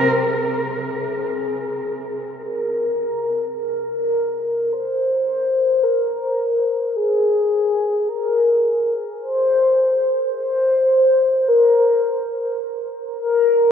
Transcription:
0, 0, Header, 1, 2, 480
1, 0, Start_track
1, 0, Tempo, 500000
1, 13166, End_track
2, 0, Start_track
2, 0, Title_t, "Soft synth lead"
2, 0, Program_c, 0, 80
2, 98, Note_on_c, 0, 68, 98
2, 2327, Note_on_c, 0, 70, 112
2, 2341, Note_off_c, 0, 68, 0
2, 3406, Note_off_c, 0, 70, 0
2, 3421, Note_on_c, 0, 70, 106
2, 4535, Note_on_c, 0, 72, 127
2, 4549, Note_off_c, 0, 70, 0
2, 5598, Note_on_c, 0, 70, 96
2, 5613, Note_off_c, 0, 72, 0
2, 6682, Note_on_c, 0, 68, 106
2, 6696, Note_off_c, 0, 70, 0
2, 7764, Note_on_c, 0, 70, 112
2, 7778, Note_off_c, 0, 68, 0
2, 8572, Note_off_c, 0, 70, 0
2, 8821, Note_on_c, 0, 72, 107
2, 9882, Note_off_c, 0, 72, 0
2, 9934, Note_on_c, 0, 72, 103
2, 11023, Note_on_c, 0, 70, 97
2, 11037, Note_off_c, 0, 72, 0
2, 12120, Note_off_c, 0, 70, 0
2, 12642, Note_on_c, 0, 70, 94
2, 13166, Note_off_c, 0, 70, 0
2, 13166, End_track
0, 0, End_of_file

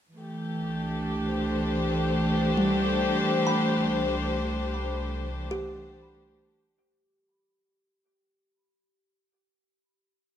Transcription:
0, 0, Header, 1, 4, 480
1, 0, Start_track
1, 0, Key_signature, 0, "major"
1, 0, Tempo, 845070
1, 47, Time_signature, 4, 2, 24, 8
1, 5888, End_track
2, 0, Start_track
2, 0, Title_t, "Kalimba"
2, 0, Program_c, 0, 108
2, 1462, Note_on_c, 0, 55, 46
2, 1969, Note_on_c, 0, 83, 43
2, 3009, Note_off_c, 0, 55, 0
2, 3130, Note_on_c, 0, 67, 69
2, 3516, Note_off_c, 0, 83, 0
2, 4677, Note_off_c, 0, 67, 0
2, 5888, End_track
3, 0, Start_track
3, 0, Title_t, "String section"
3, 0, Program_c, 1, 48
3, 52, Note_on_c, 1, 52, 61
3, 93, Note_on_c, 1, 57, 68
3, 127, Note_on_c, 1, 67, 57
3, 352, Note_on_c, 1, 62, 59
3, 727, Note_on_c, 1, 72, 63
3, 3882, Note_off_c, 1, 72, 0
3, 3884, Note_off_c, 1, 57, 0
3, 3884, Note_off_c, 1, 67, 0
3, 3887, Note_off_c, 1, 62, 0
3, 3889, Note_off_c, 1, 52, 0
3, 5888, End_track
4, 0, Start_track
4, 0, Title_t, "Synth drone"
4, 0, Program_c, 2, 95
4, 47, Note_on_c, 2, 36, 77
4, 1943, Note_off_c, 2, 36, 0
4, 1966, Note_on_c, 2, 36, 72
4, 3862, Note_off_c, 2, 36, 0
4, 5888, End_track
0, 0, End_of_file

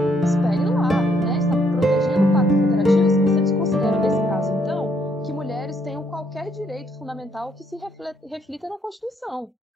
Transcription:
0, 0, Header, 1, 2, 480
1, 0, Start_track
1, 0, Key_signature, -1, "minor"
1, 0, Tempo, 995025
1, 432, Tempo, 921659
1, 911, Time_signature, 2, 2, 24, 8
1, 912, Tempo, 1045296
1, 1392, Tempo, 1257862
1, 3622, End_track
2, 0, Start_track
2, 0, Title_t, "Nylon-string guitar"
2, 0, Program_c, 0, 24
2, 0, Note_on_c, 0, 50, 48
2, 0, Note_on_c, 0, 69, 59
2, 108, Note_on_c, 0, 53, 38
2, 275, Note_on_c, 0, 62, 38
2, 411, Note_off_c, 0, 69, 0
2, 435, Note_off_c, 0, 53, 0
2, 435, Note_on_c, 0, 74, 80
2, 441, Note_on_c, 0, 53, 46
2, 600, Note_on_c, 0, 65, 43
2, 752, Note_off_c, 0, 62, 0
2, 759, Note_on_c, 0, 62, 47
2, 891, Note_off_c, 0, 50, 0
2, 894, Note_off_c, 0, 74, 0
2, 914, Note_on_c, 0, 72, 74
2, 915, Note_off_c, 0, 65, 0
2, 916, Note_off_c, 0, 53, 0
2, 916, Note_off_c, 0, 62, 0
2, 918, Note_on_c, 0, 50, 53
2, 1068, Note_on_c, 0, 55, 41
2, 1223, Note_on_c, 0, 62, 40
2, 1374, Note_off_c, 0, 72, 0
2, 1387, Note_on_c, 0, 70, 72
2, 1388, Note_off_c, 0, 55, 0
2, 1393, Note_on_c, 0, 55, 44
2, 1544, Note_off_c, 0, 62, 0
2, 1546, Note_on_c, 0, 67, 39
2, 1718, Note_off_c, 0, 50, 0
2, 1719, Note_on_c, 0, 62, 31
2, 1724, Note_on_c, 0, 50, 39
2, 1761, Note_on_c, 0, 57, 32
2, 1796, Note_off_c, 0, 55, 0
2, 1798, Note_on_c, 0, 65, 28
2, 1836, Note_off_c, 0, 67, 0
2, 1837, Note_on_c, 0, 69, 31
2, 1862, Note_off_c, 0, 70, 0
2, 1873, Note_on_c, 0, 74, 38
2, 1881, Note_off_c, 0, 62, 0
2, 3043, Note_off_c, 0, 50, 0
2, 3080, Note_off_c, 0, 57, 0
2, 3116, Note_off_c, 0, 65, 0
2, 3156, Note_off_c, 0, 69, 0
2, 3192, Note_off_c, 0, 74, 0
2, 3622, End_track
0, 0, End_of_file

